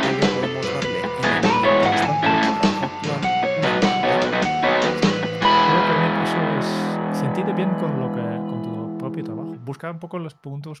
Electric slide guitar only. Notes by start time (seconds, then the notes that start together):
0.04 G4
0.24 B4
0.44 A4
0.65 B4
0.85 B4
3.24 F#5
3.45 C#5
3.65 B4
3.85 F#5
4.05 C#5
4.25 B4
4.45 F#5
4.64 C#5
4.85 B4
5.05 B4
5.44 B4